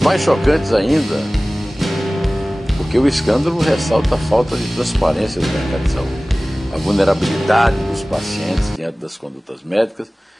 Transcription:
0.00 0.71 G2 medium
0.00 snare loud
0.00 open hi-hat medium
0.44 kick medium
0.44 open hi-hat medium
0.89 1.61 G#2 medium
0.89 open hi-hat medium
1.34 kick medium
1.34 open hi-hat medium
1.79 2.51 G2 medium
1.79 snare loud
1.79 open hi-hat medium
2.24 kick medium
2.24 open hi-hat medium
2.69 3.41 D#2 loud
2.69 kick loud
2.69 open hi-hat medium
3.14 open hi-hat medium
3.59 4.32 D#2 medium
3.59 snare loud
3.59 open hi-hat medium
4.04 kick medium
4.04 open hi-hat medium
4.49 5.22 A#1 medium
4.49 open hi-hat medium
4.95 kick medium
4.95 open hi-hat medium
5.40 6.12 C2 medium
5.40 snare loud
5.40 open hi-hat medium
5.86 kick medium
5.86 open hi-hat soft
6.31 6.67 C2 medium
6.31 kick loud
6.31 open hi-hat medium
6.75 7.11 D#2 medium
6.75 open hi-hat medium
7.21 7.93 G2 medium
7.21 snare loud
7.21 open hi-hat medium
7.67 kick medium
7.67 open hi-hat medium
8.11 8.76 G#2 medium
8.11 open hi-hat medium
8.58 kick medium
8.58 open hi-hat medium

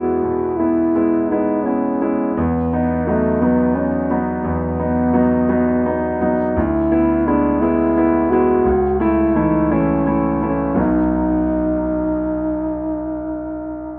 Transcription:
0.00 2.37 E2 soft
0.00 0.95 G#3 soft
0.00 0.60 B3 soft
0.00 0.60 E4 soft
0.00 0.58 F#4 medium
0.23 0.58 B2 soft
0.57 0.92 B3 soft
0.57 1.30 E4 medium
0.57 0.92 E4 soft
0.95 1.27 G#3 soft
0.95 1.27 B3 soft
0.95 1.27 E4 soft
1.29 1.63 G#3 soft
1.29 1.63 B3 soft
1.29 1.65 D#4 medium
1.29 1.63 E4 soft
1.64 1.98 B3 soft
1.64 2.36 C#4 medium
1.64 1.98 E4 soft
2.01 2.34 G#3 soft
2.01 2.34 B3 soft
2.01 2.34 E4 soft
2.37 2.72 E2 soft
2.37 3.09 B3 medium
2.73 3.04 B3 soft
2.73 3.05 D#4 soft
3.07 3.38 F#3 soft
3.07 3.43 A3 medium
3.07 3.39 B3 soft
3.07 3.39 D#4 soft
3.41 3.72 F#3 soft
3.41 3.77 B3 medium
3.41 3.72 B3 soft
3.41 3.73 D#4 soft
3.75 4.07 B3 soft
3.75 4.21 C#4 medium
3.75 4.07 D#4 soft
4.10 4.42 F#3 soft
4.10 4.42 B3 soft
4.10 4.42 D#4 soft
4.44 4.79 E2 soft
4.44 6.17 B3 medium
4.79 5.11 B3 soft
4.79 5.11 D#4 soft
5.13 5.45 F#3 soft
5.13 5.45 B3 soft
5.13 5.46 D#4 soft
5.49 5.81 F#3 soft
5.49 5.81 B3 soft
5.49 5.82 D#4 soft
5.86 6.18 B3 soft
5.86 6.18 D#4 soft
6.21 6.53 F#3 soft
6.21 6.53 B3 soft
6.21 6.53 D#4 soft
6.56 6.91 D2 soft
6.56 7.29 E4 medium
6.92 7.24 B3 soft
6.92 7.24 E4 soft
7.27 7.59 G#3 soft
7.27 7.59 B3 soft
7.27 7.62 D4 medium
7.27 7.59 E4 soft
7.61 7.93 G#3 soft
7.61 7.93 B3 soft
7.61 8.32 E4 medium
7.61 7.94 E4 soft
7.97 8.28 B3 soft
7.97 8.28 E4 soft
8.30 8.63 G#3 soft
8.30 8.63 B3 soft
8.30 8.63 E4 soft
8.30 9.00 F#4 medium
8.65 8.99 C#2 soft
9.00 9.32 A3 soft
9.00 9.32 E4 soft
9.00 9.37 E4 medium
9.36 9.67 E3 soft
9.36 9.68 A3 soft
9.36 9.74 D#4 medium
9.36 9.68 E4 soft
9.71 10.03 E3 soft
9.71 10.03 A3 soft
9.71 10.43 C#4 medium
9.71 10.03 E4 soft
10.06 10.39 A3 soft
10.06 10.39 E4 soft
10.42 10.75 E3 soft
10.42 10.76 A3 soft
10.42 10.81 C#4 medium
10.42 10.76 E4 soft
10.74 13.98 B1 soft
10.74 13.98 F#3 soft
10.74 13.98 B3 soft
10.74 13.98 D#4 soft
10.80 13.98 D#4 medium

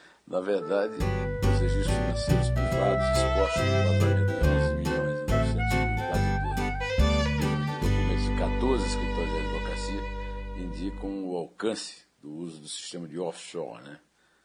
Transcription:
0.60 1.04 A4 medium
1.00 1.34 G1 medium
1.00 1.22 D3 medium
1.00 1.22 F#3 medium
1.00 1.22 B3 medium
1.00 1.22 D4 medium
1.00 1.23 G4 medium
1.00 1.44 B4 medium
1.42 1.79 G1 medium
1.42 1.54 D3 medium
1.42 1.55 F#3 medium
1.42 1.55 B3 medium
1.42 1.55 D4 medium
1.42 1.55 G4 medium
1.42 1.88 B4 medium
1.85 2.22 A1 medium
1.85 2.09 D3 medium
1.85 2.09 F#3 medium
1.85 2.09 B3 medium
1.85 2.09 D4 medium
1.85 2.09 G4 medium
1.85 2.13 D5 loud
2.13 2.53 D5 medium
2.27 2.64 B1 medium
2.27 2.40 D3 medium
2.27 2.40 F#3 medium
2.27 2.41 B3 medium
2.27 2.41 D4 medium
2.27 2.41 G4 medium
2.56 2.72 B3 soft
2.56 2.71 D4 soft
2.56 2.71 G4 medium
2.56 3.96 E5 loud
2.71 3.40 C2 medium
2.71 2.93 C3 medium
2.71 2.93 G3 medium
2.71 2.93 C4 medium
2.71 2.93 E4 medium
2.71 2.93 G4 medium
2.99 3.13 G4 medium
3.13 3.25 C3 medium
3.13 3.26 G3 medium
3.13 3.26 C4 medium
3.13 3.26 E4 medium
3.13 3.26 G4 medium
3.13 3.40 A4 medium
3.39 3.57 B4 medium
3.56 4.24 G2 medium
3.56 3.79 C3 medium
3.56 3.79 G3 medium
3.56 3.79 C4 medium
3.56 3.79 E4 medium
3.56 3.79 G4 medium
3.56 3.91 C5 loud
4.00 4.11 C3 medium
4.00 4.11 G3 medium
4.00 4.11 C4 medium
4.00 4.11 E4 medium
4.00 4.12 G4 medium
4.00 4.40 B4 medium
4.28 4.43 C4 soft
4.28 4.42 E4 soft
4.28 4.42 G4 soft
4.41 5.09 D2 medium
4.41 4.64 D3 medium
4.41 4.64 A3 medium
4.41 4.64 C4 medium
4.41 4.65 F#4 medium
4.41 4.65 A4 medium
4.41 4.82 C5 medium
4.85 4.96 D3 medium
4.85 4.96 A3 medium
4.85 4.96 C4 medium
4.85 4.97 F#4 medium
4.85 4.97 A4 medium
4.85 5.26 C5 medium
5.28 5.96 A1 medium
5.28 5.49 D3 medium
5.28 5.49 A3 medium
5.28 5.49 C4 medium
5.28 5.50 F#4 medium
5.28 5.50 A4 medium
5.28 5.42 E5 loud
5.58 6.01 F#5 loud
5.70 5.81 D3 medium
5.70 5.82 A3 medium
5.70 5.82 C4 medium
5.70 5.82 F#4 medium
5.70 5.82 A4 medium
5.97 6.13 C4 soft
5.97 6.12 F#4 medium
5.97 6.12 A4 soft
5.97 6.46 G5 loud
6.13 6.81 G1 medium
6.13 6.35 G3 medium
6.13 6.35 B3 medium
6.13 6.35 D4 medium
6.13 6.35 A4 medium
6.45 6.53 A5 medium
6.52 6.63 G5 medium
6.57 6.67 G3 medium
6.57 6.67 B3 medium
6.57 6.68 D4 medium
6.57 6.67 A4 medium
6.62 6.76 F#5 medium
6.74 6.84 G5 medium
6.81 6.91 B4 medium
6.89 7.01 C5 medium
6.98 7.66 D2 medium
6.98 7.20 G3 medium
6.98 7.20 B3 medium
6.98 7.20 D4 medium
6.98 7.20 A4 medium
6.98 7.27 D5 loud
7.25 7.44 B4 medium
7.41 7.52 G3 medium
7.41 7.52 B3 medium
7.41 7.52 D4 medium
7.41 7.83 G4 medium
7.41 7.53 A4 medium
7.67 7.82 B3 soft
7.67 7.82 D4 soft
7.67 7.82 A4 soft
7.82 11.04 G1 medium
7.82 11.32 G3 medium
7.82 11.34 B3 medium
7.82 11.35 D4 medium
7.82 11.06 B4 medium
7.86 11.36 A4 medium

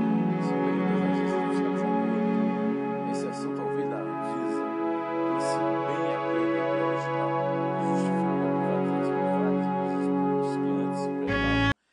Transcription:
0.00 11.27 C#3 medium
0.00 0.90 E3 medium
0.00 3.30 F#3 medium
0.00 0.31 A3 medium
0.00 4.61 C#4 medium
0.00 11.28 G#4 medium
0.00 11.31 G#4 medium
0.00 0.90 B4 medium
0.00 0.91 C#5 medium
0.00 11.32 G#5 medium
0.13 4.90 G#4 medium
0.30 1.82 F#3 medium
1.81 3.31 A3 medium
3.73 8.88 E4 medium
4.52 8.90 B4 medium
5.08 8.90 C#5 medium
7.30 11.30 F#3 medium
7.39 11.72 C#4 medium
7.93 11.72 G#4 medium
11.27 11.72 A1 medium
11.27 11.72 C#3 medium
11.27 11.72 C#4 loud
11.27 11.72 G#4 medium
11.27 11.72 C#5 medium
11.27 11.72 C#6 medium

